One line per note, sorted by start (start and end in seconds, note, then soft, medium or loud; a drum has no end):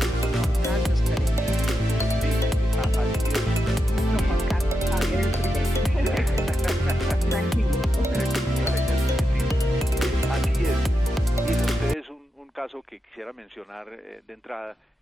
0.00 0.11 A#1 medium
0.00 0.10 A#3 medium
0.00 0.10 D4 medium
0.00 0.10 F4 medium
0.00 0.12 F4 medium
0.00 0.10 G4 medium
0.00 0.10 D5 loud
0.00 0.10 D5 medium
0.00 snare loud
0.00 closed hi-hat medium
0.13 0.32 A#1 loud
0.13 0.31 A#3 medium
0.13 0.31 D4 medium
0.13 0.31 F4 medium
0.13 0.31 G4 medium
0.13 0.19 G4 loud
0.13 0.31 F5 medium
0.23 0.36 G4 medium
0.23 0.30 A#4 loud
0.23 closed hi-hat medium
0.34 0.52 A#1 loud
0.34 0.52 A#3 medium
0.34 0.52 D4 medium
0.34 0.52 F4 medium
0.34 0.52 G4 medium
0.34 0.40 D5 loud
0.34 0.52 E5 loud
0.34 snare soft
0.44 0.54 F5 loud
0.44 kick loud
0.44 closed hi-hat medium
0.55 0.83 A#1 medium
0.55 0.83 A#3 medium
0.55 0.83 D4 medium
0.55 0.83 F4 medium
0.55 0.83 G4 medium
0.55 0.83 C5 medium
0.55 0.64 D5 medium
0.55 closed hi-hat medium
0.65 0.72 G4 medium
0.65 0.90 C5 medium
0.65 open hi-hat medium
0.76 0.79 G4 loud
0.85 1.15 A1 loud
0.85 1.14 A3 medium
0.85 1.14 C4 medium
0.85 1.14 E4 medium
0.85 0.96 E4 medium
0.85 1.14 G4 medium
0.85 1.14 C5 medium
0.85 kick loud
0.85 closed hi-hat medium
0.96 1.03 G4 loud
1.06 1.13 A4 loud
1.06 closed hi-hat medium
1.17 1.46 A1 loud
1.17 1.46 A3 loud
1.17 1.46 C4 loud
1.17 1.46 E4 loud
1.17 1.46 G4 loud
1.17 1.45 A4 loud
1.17 1.46 A4 loud
1.17 1.24 C5 loud
1.17 kick loud
1.27 1.37 E5 loud
1.27 closed hi-hat medium
1.38 1.48 C5 medium
1.38 1.44 D5 medium
1.48 1.77 A1 loud
1.48 1.77 A3 medium
1.48 1.77 C4 medium
1.48 1.77 E4 medium
1.48 1.77 G4 medium
1.48 1.55 G4 medium
1.48 1.77 C5 medium
1.48 1.55 D5 medium
1.48 closed hi-hat soft
1.53 closed hi-hat medium
1.59 1.63 G4 loud
1.59 closed hi-hat medium
1.64 closed hi-hat medium
1.69 1.79 E4 medium
1.69 snare loud
1.69 closed hi-hat medium
1.79 1.98 A1 loud
1.79 1.98 A3 medium
1.79 1.98 C4 medium
1.79 1.98 E4 medium
1.79 1.98 G4 medium
1.79 1.86 G4 loud
1.79 1.98 E5 medium
1.90 1.97 A4 loud
1.90 closed hi-hat medium
2.00 2.19 A1 medium
2.00 2.19 A3 medium
2.00 2.19 C4 medium
2.00 2.19 E4 medium
2.00 2.19 G4 medium
2.00 2.07 C5 loud
2.00 2.19 D5 loud
2.00 2.07 E5 medium
2.00 snare soft
2.10 2.17 E5 medium
2.10 2.21 E5 loud
2.10 closed hi-hat medium
2.21 2.50 A1 loud
2.21 2.50 A3 medium
2.21 2.50 C4 medium
2.21 2.50 E4 medium
2.21 2.50 G4 medium
2.21 2.50 A4 medium
2.21 2.31 C5 medium
2.21 closed hi-hat medium
2.31 2.38 G4 medium
2.31 open hi-hat medium
2.42 2.46 G4 loud
2.42 2.55 C5 medium
2.52 2.82 A1 loud
2.52 2.81 A3 medium
2.52 2.81 C4 medium
2.52 2.81 E4 medium
2.52 2.62 E4 medium
2.52 2.81 G4 medium
2.52 2.81 C5 medium
2.52 kick loud
2.52 closed hi-hat medium
2.63 2.69 G4 loud
2.73 2.80 A4 loud
2.73 closed hi-hat medium
2.84 3.13 A1 loud
2.84 3.12 A3 loud
2.84 3.12 C4 loud
2.84 3.12 E4 medium
2.84 3.12 G4 medium
2.84 2.90 A4 medium
2.84 3.12 A4 loud
2.84 2.90 C5 loud
2.84 kick loud
2.94 3.01 A4 medium
2.94 3.04 E5 loud
2.94 closed hi-hat medium
3.05 3.14 C5 medium
3.14 3.44 A1 loud
3.14 3.44 A3 medium
3.14 3.44 C4 medium
3.14 3.44 E4 medium
3.14 3.21 G4 medium
3.14 3.44 G4 medium
3.14 3.22 G4 medium
3.14 3.44 C5 medium
3.14 kick medium
3.14 closed hi-hat soft
3.20 closed hi-hat medium
3.25 3.32 G4 medium
3.25 3.29 G4 loud
3.25 closed hi-hat soft
3.30 closed hi-hat medium
3.35 3.46 E4 medium
3.35 snare loud
3.35 closed hi-hat medium
3.46 3.65 A1 medium
3.46 3.65 A3 medium
3.46 3.65 C4 medium
3.46 3.65 E4 medium
3.46 3.65 G4 medium
3.46 3.53 G4 loud
3.46 3.64 E5 medium
3.46 3.65 E5 medium
3.56 4.15 G4 medium
3.56 3.63 C5 medium
3.56 closed hi-hat medium
3.67 3.90 A1 medium
3.67 3.85 A3 medium
3.67 3.85 C4 medium
3.67 3.85 E4 medium
3.67 3.85 G4 medium
3.67 3.71 C5 medium
3.67 3.85 D5 loud
3.67 snare soft
3.77 3.84 A4 medium
3.77 kick loud
3.77 closed hi-hat medium
3.88 4.17 A2 loud
3.88 4.16 A3 medium
3.88 4.16 C4 medium
3.88 4.16 E4 medium
3.88 4.16 G4 medium
3.88 4.16 A4 medium
3.88 3.94 C5 medium
3.88 closed hi-hat medium
3.98 4.05 E5 medium
3.98 kick medium
3.98 open hi-hat medium
4.09 4.13 E5 medium
4.19 4.48 F1 loud
4.19 4.48 A3 medium
4.19 4.48 D4 medium
4.19 4.29 F4 medium
4.19 4.48 F4 medium
4.19 4.48 G4 medium
4.19 4.48 C5 medium
4.19 kick loud
4.19 closed hi-hat medium
4.30 4.36 G4 loud
4.40 4.47 A4 loud
4.40 closed hi-hat medium
4.50 4.79 F1 loud
4.50 4.79 A3 loud
4.50 4.79 D4 loud
4.50 4.79 F4 loud
4.50 4.79 G4 loud
4.50 4.79 A4 loud
4.50 4.57 C5 loud
4.50 kick loud
4.60 4.71 D5 loud
4.60 closed hi-hat medium
4.71 4.81 C5 medium
4.71 4.78 D5 medium
4.81 5.11 F1 loud
4.81 5.10 A3 medium
4.81 5.10 D4 medium
4.81 5.10 F4 medium
4.81 5.10 G4 medium
4.81 4.88 G4 medium
4.81 5.10 C5 medium
4.81 4.88 D5 medium
4.81 closed hi-hat medium
4.87 closed hi-hat medium
4.92 4.96 G4 loud
4.92 closed hi-hat medium
4.97 closed hi-hat medium
5.02 5.12 F4 medium
5.02 snare loud
5.02 closed hi-hat medium
5.13 5.32 F1 loud
5.13 5.31 A3 medium
5.13 5.31 D4 medium
5.13 5.31 F4 medium
5.13 5.19 G4 loud
5.13 5.31 G4 medium
5.13 5.31 F5 medium
5.23 5.30 A4 loud
5.23 closed hi-hat medium
5.34 5.52 F1 loud
5.34 5.52 A3 medium
5.34 5.52 D4 medium
5.34 5.52 F4 medium
5.34 5.52 G4 medium
5.34 5.40 C5 loud
5.34 5.52 D5 loud
5.34 5.40 F5 medium
5.34 snare soft
5.44 5.54 D5 loud
5.44 5.51 F5 medium
5.44 closed hi-hat medium
5.54 5.83 F1 loud
5.54 5.83 A3 medium
5.54 5.83 D4 medium
5.54 5.83 F4 medium
5.54 5.83 G4 medium
5.54 5.83 A4 medium
5.54 5.64 C5 medium
5.54 closed hi-hat medium
5.65 5.72 G4 medium
5.65 open hi-hat medium
5.75 5.79 G4 loud
5.75 5.88 C5 medium
5.85 6.15 F1 loud
5.85 6.15 A3 medium
5.85 6.15 D4 medium
5.85 5.96 F4 medium
5.85 6.15 F4 medium
5.85 6.15 G4 medium
5.85 6.14 C5 medium
5.85 6.15 C5 medium
5.85 kick loud
5.85 closed hi-hat medium
5.96 6.03 G4 loud
6.06 6.13 G4 medium
6.06 6.13 A4 loud
6.06 closed hi-hat medium
6.17 6.46 F1 loud
6.17 6.46 A3 loud
6.17 6.46 D4 loud
6.17 6.46 F4 loud
6.17 6.23 G4 medium
6.17 6.46 G4 loud
6.17 6.46 A4 loud
6.17 6.24 C5 loud
6.17 kick loud
6.27 6.37 D5 loud
6.27 closed hi-hat medium
6.38 6.44 G4 medium
6.38 6.47 C5 medium
6.48 6.77 F1 loud
6.48 6.77 A3 medium
6.48 6.77 D4 medium
6.48 6.77 F4 medium
6.48 6.55 G4 medium
6.48 6.77 G4 medium
6.48 6.55 G4 medium
6.48 6.77 C5 medium
6.48 6.77 C5 loud
6.48 kick medium
6.48 closed hi-hat medium
6.53 closed hi-hat medium
6.59 6.63 G4 loud
6.59 closed hi-hat medium
6.64 closed hi-hat medium
6.69 6.79 F4 medium
6.69 snare loud
6.80 6.98 F1 loud
6.80 6.98 A3 medium
6.80 6.98 D4 medium
6.80 6.98 F4 medium
6.80 6.86 G4 loud
6.80 6.98 G4 medium
6.80 6.98 F5 medium
6.90 7.03 G4 medium
6.90 6.97 A4 loud
6.90 closed hi-hat medium
7.00 7.19 F1 loud
7.00 7.19 A3 medium
7.00 7.19 D4 medium
7.00 7.19 F4 medium
7.00 7.19 G4 medium
7.00 7.07 C5 loud
7.00 7.19 D5 loud
7.00 snare soft
7.10 7.21 D5 loud
7.10 kick loud
7.10 closed hi-hat medium
7.21 7.50 F2 loud
7.21 7.50 A3 medium
7.21 7.50 D4 medium
7.21 7.50 F4 medium
7.21 7.50 G4 medium
7.21 7.50 A4 medium
7.21 7.31 C5 medium
7.21 closed hi-hat medium
7.31 7.38 G4 medium
7.31 7.56 C5 medium
7.31 open hi-hat medium
7.42 7.46 G4 loud
7.52 7.82 C2 loud
7.52 7.81 A#3 medium
7.52 7.81 C4 medium
7.52 7.62 E4 medium
7.52 7.81 E4 medium
7.52 7.81 G4 medium
7.52 7.81 C5 medium
7.52 kick loud
7.52 closed hi-hat medium
7.63 7.69 G4 loud
7.73 7.80 A#4 loud
7.73 closed hi-hat medium
7.84 8.13 C2 loud
7.84 8.12 A#3 loud
7.84 8.12 C4 loud
7.84 8.12 E4 loud
7.84 8.12 G4 loud
7.84 8.12 A#4 loud
7.84 7.90 C5 loud
7.84 kick loud
7.94 8.04 E5 loud
7.94 closed hi-hat medium
8.05 8.14 C5 medium
8.05 8.11 D5 medium
8.14 8.44 C2 loud
8.14 8.44 A#3 medium
8.14 8.44 C4 medium
8.14 8.44 E4 medium
8.14 8.44 G4 medium
8.14 8.22 G4 medium
8.14 8.44 C5 medium
8.14 8.22 D5 medium
8.14 closed hi-hat soft
8.20 closed hi-hat medium
8.25 8.29 G4 loud
8.25 closed hi-hat medium
8.31 closed hi-hat medium
8.35 8.46 E4 medium
8.35 snare loud
8.35 closed hi-hat medium
8.46 8.65 C2 loud
8.46 8.65 A#3 medium
8.46 8.65 C4 medium
8.46 8.65 E4 medium
8.46 8.65 G4 medium
8.46 8.53 G4 loud
8.46 8.64 E5 medium
8.46 8.65 E5 medium
8.56 8.63 A#4 loud
8.56 closed hi-hat medium
8.67 8.86 C2 loud
8.67 8.85 A#3 loud
8.67 8.85 C4 medium
8.67 8.85 E4 medium
8.67 8.85 G4 medium
8.67 8.74 C5 loud
8.67 8.85 D5 loud
8.67 8.73 E5 medium
8.67 snare soft
8.77 8.87 E5 loud
8.77 8.84 E5 medium
8.77 closed hi-hat medium
8.88 9.17 C2 loud
8.88 9.16 A#3 medium
8.88 9.16 C4 medium
8.88 9.16 E4 medium
8.88 9.16 G4 medium
8.88 9.16 A#4 medium
8.88 8.97 C5 medium
8.88 closed hi-hat medium
8.98 9.05 G4 medium
8.98 open hi-hat medium
9.09 9.13 G4 loud
9.09 9.21 C5 medium
9.19 9.48 C2 loud
9.19 9.48 A#3 medium
9.19 9.48 C4 medium
9.19 9.48 E4 medium
9.19 9.29 E4 medium
9.19 9.48 G4 medium
9.19 9.48 C5 medium
9.19 kick loud
9.19 closed hi-hat medium
9.30 9.36 G4 loud
9.40 9.47 A#4 loud
9.40 closed hi-hat medium
9.50 9.79 C2 loud
9.50 9.79 A#3 loud
9.50 9.79 C4 medium
9.50 9.79 E4 medium
9.50 9.79 G4 loud
9.50 9.79 A#4 loud
9.50 9.57 A#4 medium
9.50 9.57 C5 loud
9.50 kick loud
9.60 9.67 A#4 medium
9.60 9.71 E5 loud
9.60 closed hi-hat medium
9.71 9.81 C5 medium
9.81 10.11 C2 loud
9.81 10.10 A#3 medium
9.81 10.10 C4 medium
9.81 10.10 E4 medium
9.81 10.10 G4 medium
9.81 9.88 G4 medium
9.81 10.10 C5 medium
9.81 kick medium
9.81 closed hi-hat soft
9.87 closed hi-hat medium
9.92 9.99 G4 medium
9.92 9.96 G4 loud
9.92 closed hi-hat soft
9.97 closed hi-hat medium
10.02 10.12 E4 medium
10.02 snare loud
10.02 closed hi-hat medium
10.13 10.21 C2 loud
10.13 10.21 A#3 medium
10.13 10.21 C4 medium
10.13 10.21 E4 medium
10.13 10.21 G4 medium
10.13 10.19 G4 loud
10.13 10.21 E5 medium
10.23 10.52 C2 loud
10.23 10.52 A#3 medium
10.23 10.52 C4 medium
10.23 10.52 E4 medium
10.23 10.52 G4 medium
10.23 10.81 G4 medium
10.23 10.30 C5 medium
10.23 10.52 E5 medium
10.23 closed hi-hat medium
10.34 10.38 A#4 medium
10.34 snare soft
10.44 10.48 A#4 medium
10.44 kick loud
10.44 closed hi-hat medium
10.55 10.63 C2 medium
10.55 10.62 A#3 medium
10.55 10.62 C4 medium
10.55 10.62 E4 medium
10.55 10.62 G4 medium
10.55 10.64 A#4 medium
10.55 10.62 E5 medium
10.55 closed hi-hat medium
10.64 10.87 C2 loud
10.64 10.83 A#3 medium
10.64 10.83 C4 medium
10.64 10.72 E4 loud
10.64 10.83 E4 medium
10.64 10.83 G4 medium
10.64 10.83 E5 loud
10.64 open hi-hat medium
10.75 10.79 G5 medium
10.85 11.15 A#1 loud
10.85 11.14 A#3 medium
10.85 11.14 D4 medium
10.85 10.96 F4 medium
10.85 11.14 F4 medium
10.85 11.14 G4 medium
10.85 11.14 D5 loud
10.85 11.14 D5 medium
10.85 kick loud
10.85 closed hi-hat medium
10.96 11.03 G4 loud
11.06 11.13 A#4 loud
11.06 closed hi-hat medium
11.17 11.46 A#1 loud
11.17 11.46 A#3 loud
11.17 11.46 D4 loud
11.17 11.46 F4 loud
11.17 11.46 G4 loud
11.17 11.45 C5 loud
11.17 11.46 C5 loud
11.17 11.23 D5 loud
11.17 kick loud
11.27 11.37 F5 loud
11.27 closed hi-hat medium
11.38 11.47 D5 medium
11.38 11.44 D5 medium
11.48 11.77 A#1 loud
11.48 11.77 A#3 medium
11.48 11.77 D4 medium
11.48 11.77 F4 medium
11.48 11.55 G4 medium
11.48 11.77 G4 medium
11.48 11.77 D5 medium
11.48 11.55 D5 medium
11.48 11.77 D5 medium
11.48 closed hi-hat soft
11.53 closed hi-hat medium
11.59 11.63 G4 loud
11.59 closed hi-hat soft
11.64 closed hi-hat medium
11.69 11.79 F4 medium
11.69 snare loud
11.69 closed hi-hat medium
11.79 11.93 A#1 loud
11.79 11.93 A#3 medium
11.79 11.93 D4 medium
11.79 11.93 F4 medium
11.79 11.93 G4 medium
11.79 11.86 G4 loud
11.79 11.93 F5 medium
11.90 11.93 A#4 loud
11.90 closed hi-hat medium